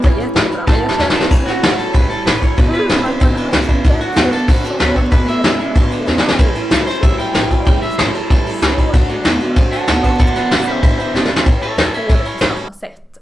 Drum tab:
CC |------------------------|x-----------------------|------------------------|------------------------|
RD |------------------------|---x--x--x--x--x--x--x--|x--x--x--x--x--x--x--x--|x--x--x--x--x--x--x--x--|
HH |x--x--x--x--------------|------------------------|------------------------|------------------------|
SD |------o-----o---o-o-o-o-|---o--o-----------o-----|------o-----------o-----|------o-----------o-----|
BD |o-----------o-----------|o-----------o--------o--|o-----------o--------o--|o-----------o--------o--|

CC |------------------------|------------------------|------------------------|------------------------|
RD |x--x--x--x--x--x--------|x--x--x--x--x--x--x--x--|x--x--x--x--x--x--x--x--|x--x--x--x--x--x--x--x--|
HH |------------------------|------------------------|------------------------|------------------------|
SD |------o-----------o-o-o-|------o-----------o-----|------o-----------o-----|------o-----------o-----|
BD |o-----------o-----------|o-----------o--------o--|o-----------o--------o--|o-----------o--------o--|

CC |------------------------|------------------------|
RD |x--x--x--x--x--x--------|x--x--x--x--x--x--x--x--|
HH |------------------------|------------------------|
SD |---o--o-----------o-o-o-|------o-----o-----o-----|
BD |o-----------o-----------|o-----------o-----------|